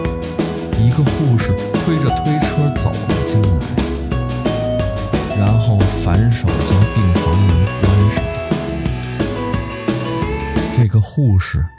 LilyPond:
<<
  \new Staff \with { instrumentName = "Clean electric guitar" } { \time 4/4 \key e \major \tempo 4 = 177 b'2~ b'8 r4. | b'4 cis''4 fis''4 e''4 | cis''4 b'4. r4. | cis''4 dis''4 cis''4 b'8 e''8~ |
e''2~ e''8 r8 cis''8 b'8 | \key e \mixolydian cis''8 cis''8 b'8 gis'8 b'8 cis''8 cis''8 b'8 | e''4. r4. cis''8 b'8 | cis''8 cis''8.~ cis''32 cis''32 b'8 a'2 | }
  \new Staff \with { instrumentName = "Steel-string acoustic guitar" } { \time 4/4 \key e \major << { r4 <e gis b e'>8 <b e'>8 r4 <e gis b e'>8 <b e'>8 | r4 <e gis b e'>8 <b e'>8 r4 <e gis b e'>8 <b e'>8 | r4 <e gis b e'>8 <b e'>8 r4 <e gis b e'>8 <b e'>8 | r4 <dis a b fis'>8 <b fis'>8 r4 <dis a b fis'>8 <b fis'>8 |
r4 <e gis b e'>8 <b e'>8 r4 <e gis b e'>8 <b e'>8 | \key e \mixolydian r4 <e gis b e'>8 <b e'>8 r4 <e gis b e'>8 <b e'>8 | r4 <e gis b e'>8 <b e'>8 r4 <e gis b e'>8 <b e'>8 | r4 <e a cis' e'>4 r4 <e a cis' e'>8 <cis' e'>8 | } \\ { e,2 b,2 | e,2 b,2 | e,2 b,2 | b,2 fis,2 |
e,2 b,2 | e,2 b,2 | e,2 b,2 | a,2 e,2 | } >> }
  \new Staff \with { instrumentName = "Upright bass" } { \clef bass \time 4/4 \key e \major e,4 dis,4 e,4 fis,4 | gis,4 dis,4 e,4 fis,4 | gis,4 e,4 dis,4 cis,4 | b,,4 a,,4 gis,,4 fis,,8 r8 |
e,,4 gis,,4 b,,4 dis,4 | \key e \mixolydian e,4 fis,4 b,,4 d,4 | e,4 cis,4 b,,4 gis,,4 | a,,8 r8 b,,4 cis,4 d,4 | }
  \new DrumStaff \with { instrumentName = "Drums" } \drummode { \time 4/4 <hh bd>8 <hh sn>8 <hh sn>8 <hh sn>8 <hh bd sn>8 <hh sn>8 <hh bd sn>8 hh8 | <hh bd>8 <hh sn>8 <hh sn>8 <hh sn>8 <hh bd>8 <hh sn>8 <hh bd sn>8 hh8 | <hh bd>8 <hh sn>8 <hh sn>8 <hh sn>8 <hh bd>8 <hh sn>8 <hh bd sn>8 hh8 | <hh bd>8 <hh sn>8 <hh sn>8 hh8 <hh bd sn>8 <hh sn>8 <hh bd sn>8 hh8 |
<hh bd>8 hh8 <hh sn>8 hh8 <hh bd>8 hh8 \tuplet 3/2 { <bd sn>8 sn8 sn8 } | <bd cymr>8 cymr8 <cymr sn>8 <cymr sn>8 <bd cymr>8 cymr8 <bd cymr sn>8 cymr8 | <bd cymr>8 cymr8 <cymr sn>8 cymr8 <bd cymr>8 cymr8 <bd cymr sn>8 cymr8 | <bd cymr>8 cymr8 <cymr sn>8 <cymr sn>8 <bd cymr>8 cymr8 <bd cymr sn>8 cymr8 | }
>>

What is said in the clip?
一个护士推着推车走了进来，然后反手将病房门关上。这个护士